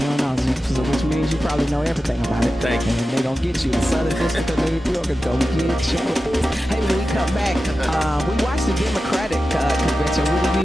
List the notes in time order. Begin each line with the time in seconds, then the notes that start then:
0.00 snare, ride, shaker
0.10 snare
0.19 snare, ride, shaker
0.28 kick
0.37 C2, snare, ride, shaker
0.47 snare, ride
0.56 A#1, kick, ride, shaker
0.66 snare, ride
0.75 G#3 A#3 C#4 F4, ride, shaker
0.84 snare
0.93 snare, ride, shaker
1.12 kick, ride, shaker
1.22 snare
1.31 ride, shaker
1.40 snare
1.49 A#1, snare, ride, shaker
1.59 snare
1.67 ride, shaker
1.86 snare, ride, shaker
1.96 kick, closed hi-hat
2.04 A#1, kick, ride, shaker
2.15 snare
2.24 G#3 A#3 C#4 F4, kick, ride, shaker
2.34 snare
2.42 snare, ride, shaker
2.52 snare
2.61 kick, ride, shaker
2.70 G#3 A#3 C#4 F4, snare
2.80 open hi-hat, shaker
2.90 snare, closed hi-hat
2.98 snare, ride, shaker
3.08 snare
3.17 snare, ride, shaker
3.26 kick
3.36 C2, ride, shaker
3.54 A#1, kick, ride, shaker
3.64 snare, ride
3.73 G#3 A#3 C#4 F4, snare, ride, shaker
3.82 snare, ride, shaker
3.92 snare, ride, shaker
4.10 kick, ride, shaker
4.20 G#3 A#3 C#4 F4, snare
4.29 ride, shaker
4.38 snare
4.48 A#1, snare, ride, shaker
4.57 G#3 A#3 C#4 F4, snare
4.66 ride, shaker
4.85 G#1, snare, ride, shaker
4.95 kick, closed hi-hat
5.03 C2, kick, ride, riser, shaker
5.13 snare
5.22 A#3 C4 D#4 G4, kick, ride, shaker
5.32 snare
5.41 snare, ride, shaker
5.50 snare
5.59 kick, ride, shaker
5.68 A#3 C4 D#4 G4, snare
5.78 open hi-hat, shaker
5.87 snare, closed hi-hat
5.97 A#3 C4 D#4 G4, snare, ride, shaker
6.06 snare
6.16 snare, ride, shaker
6.25 kick
6.33 D2, snare, ride, shaker
6.43 A#3 C4 D#4 G4, snare, ride
6.52 C2, kick, ride, shaker
6.62 snare, ride
6.71 A#3 C4 D#4 G4, ride, shaker
6.81 snare
6.90 snare, ride, shaker
7.08 kick, ride, shaker
7.18 A#3 C4 D#4 G4, snare
7.27 ride, shaker
7.37 snare
7.46 C2 A#3 C4 D#4 G4, snare, ride, shaker
7.55 snare
7.64 ride, shaker
7.83 snare, ride, shaker
7.92 A#3 C4 D#4 G4, kick, closed hi-hat
8.01 C2, kick, ride, shaker
8.11 snare
8.20 A#3 C4 D#4 G4, kick, ride, shaker
8.30 snare
8.39 snare, ride, shaker
8.48 snare
8.58 A#3 C4 D#4 G4, ride, shaker
8.67 snare
8.76 open hi-hat, shaker
8.86 snare, closed hi-hat
8.95 A#3 C4 D#4 G4, snare, ride, shaker
9.04 snare
9.13 snare, ride, shaker
9.23 kick
9.32 D2 A#3 C4 D#4 G4, ride, shaker
9.42 snare
9.51 C2 A#3 C4 D#4 G4, kick, ride, shaker
9.60 ride, shaker
9.70 A#3 C4 D#4 G4, snare, ride, shaker
9.75 snare, shaker
9.79 snare, shaker
9.88 A#3 C4 D#4 G4, snare, ride, shaker
10.07 A#3 C4 D#4 G4, kick, snare, ride, shaker
10.16 snare
10.25 A#3 C4 D#4 G4, ride, shaker
10.35 snare
10.44 C2 A#3 C4 D#4 G4, snare, shaker
10.54 ride